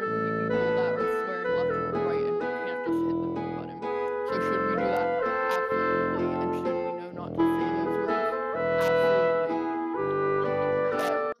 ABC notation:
X:1
M:3/4
L:1/8
Q:"Swing" 1/4=127
K:Ephr
V:1 name="Trumpet"
z6 | z6 | z4 B2 | c2 f2 c2 |
c2 A3 z | z ^G2 B e c | e4 ^G2 | B2 d2 d2 |]
V:2 name="Clarinet"
A2 B2 A2 | B A ^G2 B2 | E3 z ^G2 | A2 B2 A2 |
A2 F3 z | z E2 ^G A A | B4 E2 | G2 B2 A2 |]
V:3 name="Steel-string acoustic guitar"
z2 [B,EA] z [B,EA] z | z2 [B,E^G] z [B,EG] z | z2 [B,E^G] z [B,EG] z | z2 [CFA] z [CFA] z |
z2 [CFA] z [CFA] z | z2 [B,E^G] z [B,EG] z | z2 [B,E^G] z [B,EG] z | z2 [B,DG] z [B,DG] z |]
V:4 name="Tuba" clef=bass
A,,,6 | E,,,6 | E,,,6 | F,,,6 |
F,,,6 | E,,,6 | E,,,6 | G,,,6 |]